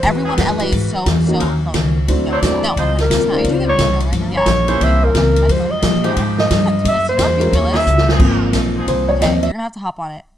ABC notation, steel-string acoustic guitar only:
X:1
M:4/4
L:1/8
Q:"Swing" 1/4=176
K:Ab
V:1 name="Steel-string acoustic guitar"
[=E,^G,^D^F] z [E,G,DF] z [E,G,DF] z [E,G,DF] z | [E,B,D_G] z [E,B,DG] z [=D,^F,C=E] z [D,F,CE] z | [D,G,CF] z [D,G,CF] z [D,G,CF] z [D,G,CF] z | [G,,F,B,D] z [G,,F,B,D] z [C,=E,B,D] z [C,E,B,D] z |
[F,A,EG] z [F,A,EG] z [F,A,EG] z [F,A,EG] z | [_G,B,_FA] z [G,B,FA] z [G,B,FA] z [G,B,FA] z | [A,,F,CE] z [A,,F,CE] z [A,,F,CE] z [A,,F,CE] z |]